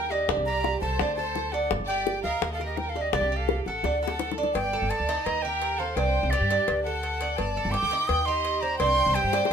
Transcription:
Already playing: upright bass D#2, cuban tres A#4, flute G5
0.10 cuban tres D4, violin section G4, flute D#5, high bongo
0.28 upright bass C2, cuban tres D4, high bongo
0.37 upright bass C2
0.46 cuban tres G4, violin section D5, flute A#5
0.64 high bongo
0.81 upright bass C2, cuban tres A4, violin section C5, flute A5, high bongo
0.99 upright bass D2, cuban tres D4, high bongo
1.16 cuban tres A4, violin section C5, flute A5, high bongo
1.35 high bongo, low bongo
1.52 cuban tres D4, violin section A4, flute F#5, high bongo
1.71 upright bass G1, high bongo
1.80 upright bass G1
1.87 cuban tres G4, violin section D5, flute G5
2.07 high bongo
2.23 upright bass D2, violin section A#4, cuban tres D#5, flute F5, high bongo
2.42 upright bass D#2, high bongo
2.53 violin section A4, flute F5
2.60 cuban tres A#4, high bongo
2.65 violin section G4, flute D#5
2.77 violin section A#4, flute G5, high bongo, low bongo
2.89 violin section A4, flute F5
2.95 cuban tres D4, high bongo
3.01 violin section G4, flute D#5
3.12 upright bass C2, cuban tres D4, violin section G4, flute D5, high bongo
3.21 upright bass C2
3.32 cuban tres G4
3.36 violin section A4, flute F5
3.49 high bongo
3.66 upright bass A1, violin section A4, cuban tres A4, flute F#5, high bongo
3.83 upright bass D2, cuban tres D4, high bongo
4.02 violin section A4, cuban tres A4, flute F#5
4.08 high bongo
4.19 low bongo
4.32 low bongo
4.38 cuban tres D4
4.43 low bongo
4.54 upright bass G1, violin section D5, flute G5, cowbell
4.73 cuban tres A4
4.82 upright bass G1
4.90 violin section D5, flute A5, cowbell
5.00 upright bass D2
5.09 cuban tres D#4, cowbell
5.25 upright bass D#2, violin section D#5, flute A#5, cowbell
5.42 cuban tres G4, violin section A#4, flute G5
5.62 cowbell
5.78 violin section A4, cuban tres C5, flute F5
5.95 upright bass C2, cuban tres D4, violin section C5, flute G5, cowbell
6.23 upright bass C2
6.30 violin section G4, cuban tres G4, flute D5, cowbell
6.41 upright bass G2
6.50 cuban tres D4, cowbell
6.68 upright bass D2, cowbell
6.83 violin section A4, cuban tres A4, flute F#5
7.03 cowbell
7.21 cuban tres D5, cowbell
7.37 upright bass G1, violin section D5, flute A5, cowbell
7.57 cuban tres A4
7.65 upright bass G1
7.72 violin section G5, flute D6, cowbell
7.83 upright bass D2
7.91 cuban tres D#4, cowbell
8.08 upright bass D#2, violin section G5, flute D#6, cowbell
8.26 cuban tres G4, violin section D#5, flute C6
8.45 cowbell
8.61 cuban tres C5, violin section D5, flute A#5
8.79 upright bass C2, cuban tres D4, violin section G5, flute C6, cowbell
9.06 upright bass C2
9.14 cuban tres G4, violin section C5, flute G5, cowbell
9.24 upright bass G2
9.33 cuban tres D4, cowbell, high bongo
9.45 high bongo

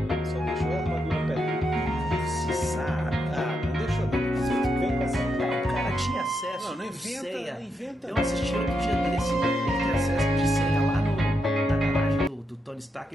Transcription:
Already playing: grand piano C4 D#4 F#4 G#4
0.09 slap bass D#2, analog synth pad D#3 F#3 A#3 F5, clean electric guitar F#3 A#3 F4 A#4, grand piano D#4 F4 F#4 A#4
0.35 flute G#5, muted clean electric guitar stroke
0.47 clean electric guitar F#3 A#3 F4 A#4, grand piano D#4 F4 F#4 G#4
0.60 slap bass D#2, flute F#5, muted clean electric guitar stroke
0.72 muted clean electric guitar stroke
0.85 slap bass D#2, flute F5
0.97 muted clean electric guitar stroke
1.10 slap bass D#2, clean electric guitar F#3 A#3 F4 A#4, flute D#5
1.23 muted clean electric guitar stroke
1.35 slap bass D#3, grand piano D#4 F4 F#4 G#4, flute F#5, muted clean electric guitar stroke
1.48 clean electric guitar F#3 A#3 F4 A#4
1.61 slap bass D#2, flute F#5, muted clean electric guitar stroke
1.73 clean electric guitar F#3 A#3 F4 A#4
1.86 slap bass C#2, clean electric guitar F#3 A#3 F4 A#4, flute A#5
1.98 muted clean electric guitar stroke
2.11 slap bass D#2, clean electric guitar F#3 A#3 F4 A#4, grand piano D#4 F4 F#4 A#4
2.36 muted clean electric guitar stroke
2.48 clean electric guitar F#3 A#3 F4 A#4, grand piano D#4 F4 F#4 C5
2.61 slap bass D#2, muted clean electric guitar stroke
2.74 muted clean electric guitar stroke
2.87 slap bass D#2
2.99 muted clean electric guitar stroke
3.12 slap bass D#2, clean electric guitar F#3 A#3 F4 A#4
3.25 muted clean electric guitar stroke
3.37 slap bass D#3, grand piano D#4 F4 F#4 A#4, muted clean electric guitar stroke
3.49 clean electric guitar F#3 A#3 F4 A#4
3.62 slap bass D#2, muted clean electric guitar stroke
3.74 clean electric guitar F#3 A#3 F4 A#4
3.87 slap bass G#1, clean electric guitar F#3 A#3 F4 A#4
4.00 muted clean electric guitar stroke
4.12 slap bass B1, clean electric guitar F#3 C#4 F#4 B4, grand piano B3 C#4 F#4 B4, analog synth pad B3 C#4 F#4
4.38 flute G#5, muted clean electric guitar stroke
4.50 clean electric guitar F#3 C#4 F#4 B4, grand piano B3 C#4 F#4 G#4
4.63 slap bass B1, flute F#5, muted clean electric guitar stroke
4.76 muted clean electric guitar stroke
4.89 slap bass B1, flute F5
5.01 muted clean electric guitar stroke
5.13 slap bass B1, clean electric guitar F#3 C#4 F#4 B4, flute D#5
5.26 muted clean electric guitar stroke
5.39 slap bass B2, grand piano B3 C#4 F#4 C#5, flute F5, muted clean electric guitar stroke
5.51 clean electric guitar F#3 C#4 F#4 B4
5.64 slap bass B1, flute A#5, muted clean electric guitar stroke
5.76 clean electric guitar F#3 C#4 F#4 B4
5.89 slap bass F#1, clean electric guitar F#3 C#4 F#4 B4, flute C6
6.02 muted clean electric guitar stroke
8.16 slap bass A#1, clean electric guitar A#3 C#4 F4 C5, analog synth pad A#3 C#4 C5, grand piano C#4 F4 A#4 C5
8.42 slap bass A#1
8.54 clean electric guitar A#3 C#4 F4 C5
8.67 slap bass A#1, violin section F4, flute F5, muted clean electric guitar stroke
8.79 muted clean electric guitar stroke
8.92 slap bass A#1
9.05 muted clean electric guitar stroke
9.18 slap bass A#1, violin section C5, flute C6
9.30 muted clean electric guitar stroke
9.42 slap bass A#2, clean electric guitar A#3 C#4 F4 C5, grand piano C#4 F4 A#4 C5
9.55 muted clean electric guitar stroke
9.67 slap bass A#1, violin section A#4, flute A#5, muted clean electric guitar stroke
9.80 clean electric guitar A#3 C#4 F4 C5
9.92 slap bass F#1, clean electric guitar A#3 C#4 F4 C5, grand piano C#4 F4 A#4 C5, violin section G#4, flute G#5
10.05 muted clean electric guitar stroke
10.17 slap bass G#1, clean electric guitar G#3 C#4 D#4 G#4, analog synth pad G#3 C#4 D#4, grand piano C#4 D#4 G#4 C#5
10.43 slap bass G#1, muted clean electric guitar stroke
10.55 clean electric guitar G#3 C#4 D#4 G#4
10.68 slap bass G#1, muted clean electric guitar stroke
10.80 muted clean electric guitar stroke
10.94 slap bass G#1
11.06 muted clean electric guitar stroke
11.18 slap bass G#1, clean electric guitar G#3 C#4 D#4 G#4
11.31 muted clean electric guitar stroke
11.44 slap bass G#2, grand piano C#4 D#4 G#4 C#5, muted clean electric guitar stroke
11.56 clean electric guitar G#3 C#4 D#4 G#4
11.69 slap bass G#1, grand piano D#5, muted clean electric guitar stroke
11.81 clean electric guitar G#3 C#4 D#4 G#4
11.94 slap bass G#1, clean electric guitar G#3 C#4 D#4 G#4, grand piano C#4 D#4 G#4 C#5 G#5
12.06 muted clean electric guitar stroke
12.19 slap bass A#1, analog synth pad F#3 A#3, clean electric guitar A#3 C#4 F#4 A#4, grand piano C#4 F#4 A#4 C#5

